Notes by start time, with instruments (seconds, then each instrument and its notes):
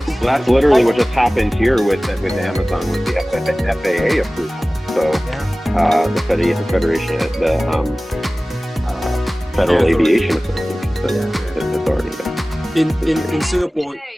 Already playing: grand piano F#3 B3 D#4 G#4, supersaw synth B3 D#4 F#4, marimba B4
0.10 upright bass B1, synth pluck D#5, closed hi-hat, shaker
0.23 upright bass B2, synth pluck B4, open hi-hat, shaker
0.36 synth pluck F#5, closed hi-hat, shaker
0.48 upright bass B1, synth pluck B3, kick, shaker
0.61 synth pluck F#4, closed hi-hat, shaker
0.74 upright bass B1, grand piano F#3 B3 D#4 F#4, synth pluck D#4, open hi-hat, shaker
0.87 synth pluck B4, closed hi-hat, shaker
1.00 synth pluck F#4, kick, snare, clap, shaker
1.13 upright bass C#2, synth pluck D#5, closed hi-hat, shaker
1.26 upright bass E1, synth pluck B4, open hi-hat, shaker
1.39 upright bass F1, synth pluck F#5, closed hi-hat, shaker
1.52 upright bass F#1, grand piano F#3 G#3 C#4 F#4, supersaw synth G#3 C#4 F#4, synth pluck G#3, kick, shaker
1.65 synth pluck F#4, closed hi-hat, shaker
1.78 synth pluck C#4, marimba G#4, open hi-hat, shaker
1.91 upright bass F#2, synth pluck G#4, closed hi-hat, shaker
2.04 synth pluck F#4, kick, snare, clap, shaker
2.16 upright bass F#1, synth pluck C#5, closed hi-hat, shaker
2.29 upright bass F#2, grand piano F#3 G#3 C#4 D#4, synth pluck G#4, marimba B4, open hi-hat, shaker
2.42 synth pluck F#5, closed hi-hat, shaker
2.55 upright bass F#1, synth pluck G#3, marimba B4, kick, shaker
2.68 synth pluck F#4, marimba A#4, closed hi-hat, shaker
2.81 upright bass G#1, synth pluck C#4, open hi-hat, shaker
2.94 synth pluck G#4, marimba A#4, closed hi-hat, shaker
3.07 upright bass C#2, synth pluck F#4, marimba B4, kick, snare, clap, shaker
3.20 marimba C#5, synth pluck C#5, closed hi-hat, shaker
3.33 upright bass D#2, supersaw synth D#3 D#4 A#4, grand piano F#3 A#3 D#4 F#4, synth pluck A#4, open hi-hat, shaker
3.46 marimba C#5, synth pluck F#5, closed hi-hat, shaker
3.59 upright bass D#2, synth pluck A#3, marimba A#4, kick, shaker
3.72 synth pluck F#4, closed hi-hat, shaker
3.85 synth pluck D#4, open hi-hat, shaker
3.97 upright bass D#3, grand piano F#3 A#3 D#4 G#4, synth pluck A#4, closed hi-hat, shaker
4.10 synth pluck F#4, kick, snare, clap, shaker
4.23 upright bass D#2, synth pluck D#5, clap, closed hi-hat, shaker
4.36 upright bass D#3, synth pluck A#4, open hi-hat, shaker
4.49 synth pluck F#5, closed hi-hat, shaker
4.62 upright bass D#2, synth pluck A#3, kick, shaker
4.75 upright bass F#2, synth pluck F#4, closed hi-hat, shaker
4.88 grand piano F#3 A#3 D#4 F#4, synth pluck D#4, open hi-hat, shaker
5.01 upright bass D#2, synth pluck A#4, closed hi-hat, shaker
5.14 upright bass D#2, synth pluck F#4, kick, snare, clap, shaker
5.27 synth pluck D#5, closed hi-hat, shaker
5.40 upright bass G1, synth pluck A#4, open hi-hat, shaker
5.53 synth pluck F#5, closed hi-hat, shaker
5.65 upright bass G#1, supersaw synth G#3 G#4, grand piano A#3 B3 D#4 G#4, synth pluck A#3, kick, shaker
5.79 synth pluck G#4, closed hi-hat, shaker
5.91 synth pluck B3, marimba G#4, open hi-hat, shaker
6.04 upright bass G#2, synth pluck A#4, closed hi-hat, shaker
6.17 synth pluck G#4, kick, snare, clap, shaker
6.30 upright bass G#1, synth pluck B4, closed hi-hat, shaker
6.43 upright bass G#2, grand piano A#3 B3 D#4 G#4, synth pluck A#4, marimba B4, open hi-hat, shaker
6.56 synth pluck G#5, closed hi-hat, shaker
6.69 upright bass G#1, synth pluck A#3, marimba B4, kick, shaker
6.82 synth pluck G#4, marimba A#4, closed hi-hat, shaker
6.95 upright bass A#1, synth pluck B3, open hi-hat, shaker
7.08 marimba A#4, synth pluck A#4, closed hi-hat, shaker
7.21 upright bass C#2, synth pluck G#4, marimba B4, kick, snare, clap, shaker
7.34 synth pluck B4, marimba C#5, closed hi-hat, shaker
7.47 upright bass A#1, synth pluck A#4, open hi-hat, shaker
7.59 grand piano A#3 B3 D#4 G#4, marimba C#5, synth pluck G#5, closed hi-hat, shaker
7.72 upright bass B1, grand piano F#3 B3 D#4 F#4, supersaw synth B3 D#4 F#4, synth pluck B3, marimba B4, kick, shaker
7.86 synth pluck F#4, closed hi-hat, shaker
7.98 synth pluck D#4, open hi-hat, shaker
8.11 upright bass B2, grand piano F#3 B3 D#4 G#4, synth pluck B4, closed hi-hat, shaker
8.24 synth pluck F#4, kick, snare, clap, shaker
8.37 upright bass B1, synth pluck D#5, closed hi-hat, shaker
8.50 upright bass B2, synth pluck B4, open hi-hat, shaker
8.63 synth pluck F#5, closed hi-hat, shaker
8.76 upright bass B1, synth pluck B3, kick, shaker
8.89 synth pluck F#4, closed hi-hat, shaker
9.02 upright bass B1, grand piano F#3 B3 D#4 F#4 D#5, synth pluck D#4, open hi-hat, shaker
9.15 synth pluck B4, closed hi-hat, shaker
9.28 synth pluck F#4, kick, snare, clap, shaker
9.41 upright bass C#2, synth pluck D#5, closed hi-hat, shaker
9.54 upright bass E1, synth pluck B4, grand piano A#5, open hi-hat, shaker
9.67 upright bass F1, synth pluck F#5, closed hi-hat, shaker
9.79 upright bass F#1, grand piano F#3 G#3 C#4 F#4, supersaw synth G#3 C#4 F#4, synth pluck G#3, kick, shaker
9.92 synth pluck F#4, closed hi-hat, shaker
10.05 synth pluck C#4, marimba G#4, open hi-hat, shaker
10.18 upright bass F#2, synth pluck G#4, closed hi-hat, shaker
10.31 synth pluck F#4, kick, snare, clap, shaker
10.44 upright bass F#1, synth pluck C#5, closed hi-hat, shaker
10.57 upright bass F#2, grand piano F#3 G#3 C#4 F#4, synth pluck G#4, marimba A#4, open hi-hat, shaker
10.70 synth pluck F#5, closed hi-hat, shaker
10.83 upright bass F#1, synth pluck G#3, kick, shaker
10.96 synth pluck F#4, marimba A#4, closed hi-hat, shaker
11.09 upright bass G#1, synth pluck C#4, marimba G#4, open hi-hat, shaker
11.22 synth pluck G#4, closed hi-hat, shaker
11.35 upright bass C#2, synth pluck F#4, kick, snare, clap, shaker
11.47 synth pluck C#5, closed hi-hat, shaker
11.60 upright bass D#2, supersaw synth D#3 D#4 A#4, grand piano F#3 A#3 D#4 F#4, marimba F#4, synth pluck A#4, open hi-hat, shaker
11.73 synth pluck F#5, closed hi-hat, shaker
11.86 upright bass D#2, synth pluck A#3, kick, shaker
11.99 synth pluck F#4, closed hi-hat, shaker
12.12 synth pluck D#4, open hi-hat, shaker
12.25 upright bass D#3, grand piano F#3 A#3 D#4 F#4, synth pluck A#4, closed hi-hat, shaker
12.38 synth pluck F#4, kick, snare, clap, shaker
12.51 upright bass D#2, synth pluck D#5, clap, closed hi-hat, shaker
12.64 upright bass D#3, synth pluck A#4, open hi-hat, shaker
12.77 synth pluck F#5, closed hi-hat, shaker
12.90 upright bass D#2, synth pluck A#3, kick, shaker
13.03 synth pluck F#4, closed hi-hat, shaker
13.15 upright bass F#2, grand piano F#3 A#3 D#4 F#4, synth pluck D#4, open hi-hat, shaker
13.29 synth pluck A#4, closed hi-hat, shaker
13.41 synth pluck F#4, grand piano G#5, kick, snare, clap, shaker
13.54 upright bass D#2, synth pluck D#5, closed hi-hat, shaker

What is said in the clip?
So that's literally what just happened here with with Amazon with the FAA approval. So yeah. uh, the Fed- Federation, the um, uh, Federal Yeah. Aviation Association, so Yeah. Authority. Yeah. In in, in Singapore, today.